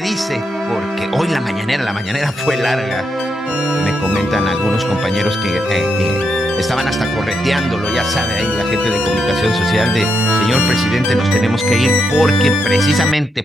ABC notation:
X:1
M:4/4
L:1/16
Q:1/4=110
K:C
V:1 name="Violin"
e' c' e' c' e' c' e' c' d' b d' b g'2 f'2 | e'2 g'2 a'2 g'2 f'4 e' c' d'2 | e'2 f' a' g'4 e'4 a'2 g'2 | f' g' a'2 b'2 a'2 g'4 ^f'2 e' f' |
f' a' g'2 a'3 g' f'4 f'2 z2 | g'2 b'2 c''2 b'2 a'4 g'2 b'2 |]
V:2 name="Violin"
e12 z4 | e4 c4 B2 A2 B4- | B4 c2 c6 c4 | d8 ^c2 c2 B4- |
B4 A4 A4 d4 | B d B d B d B d B d B d B d B d |]
V:3 name="Viola"
G,12- G,2 z2 | G4 E12 | E4 E4 G2 G6 | F8 E4 E4 |
F8 F2 E2 D4 | B, D B, D B, D B, D B, D B, D B, D B, D |]
V:4 name="Cello" clef=bass
E12 z4 | C,4 C4 D,4 D,,4 | C,4 A,,4 G,,4 E,,4 | D,,4 F,,4 E,,4 ^C,,4 |
D,,4 F,,4 A,,4 F,,4 | G,,4 G,,4 G,,4 G,,4 |]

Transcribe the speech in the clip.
dice, porque hoy la mañanera, la mañanera fue larga. Me comentan algunos compañeros que eh, eh, estaban hasta correteándolo, ya sabe ahí la gente de comunicación social de, señor presidente, nos tenemos que ir porque precisamente